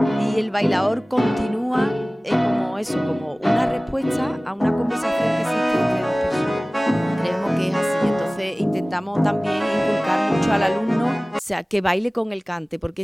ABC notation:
X:1
M:4/4
L:1/16
Q:1/4=105
K:E
V:1 name="String section"
[C^EB]2 z2 [CEB]2 z2 [CFA]2 z2 [CFA]2 z2 | [DFB]2 z2 [DFB]2 z2 [DFB]2 z2 [DFB]2 z2 | z16 | z16 |
z16 |]
V:2 name="Bandoneon"
z16 | z16 | z2 [DF] [CE]3 [B,D]4 [A,C]2 [B,D] [G,B,]2 [A,C]- | [A,C]2 [F,A,]2 [E,B,]2 [G,C]4 z6 |
z2 [DF] [CE]3 [^B,D]2 [^A,D]2 [A,C]2 [A,D] [G,=B,]2 [G,C] |]
V:3 name="Upright piano" clef=bass
[C,,C,G,B,^E]2 z2 [G,,,G,,C,G,B,E]2 z2 [C,,C,F,A,F]2 z2 [C,,C,F,A,F]2 z2 | [B,,,B,,D,F,B,F]2 z2 [F,,,F,,D,F,B,F]2 z2 [B,,,B,,D,F,B,F]2 z2 [F,,,F,,D,F,B,F]2 z2 | [E,,E,G,B,G]2 z2 [B,,,B,,E,G,B,G]2 z2 [B,,,B,,D,F,B,F]2 z2 [F,,,F,,D,F,B,F]2 z2 | [A,,,A,,C,A,B,E]2 z2 [E,,,E,,C,A,B,E]2 z2 [C,,C,^E,G,CG]2 z2 [G,,,G,,E,G,CG]2 z2 |
[G,,,G,,D,G,^B,G]2 z2 [D,,,D,,D,G,B,G]2 z2 [F,,E,F,^A,CF]2 z2 [C,,C,E,A,CF]2 z2 |]
V:4 name="Double bass" clef=bass
C,,2 z2 G,,,2 z2 C,,2 z2 C,,2 z2 | B,,,2 z2 F,,,2 z2 B,,,2 z2 F,,,2 z2 | E,,2 z2 B,,,2 z2 B,,,2 z2 F,,,2 z2 | A,,,2 z2 E,,,2 z2 C,,2 z2 G,,,2 z2 |
G,,,2 z2 D,,2 z2 F,,,2 z2 C,,2 z2 |]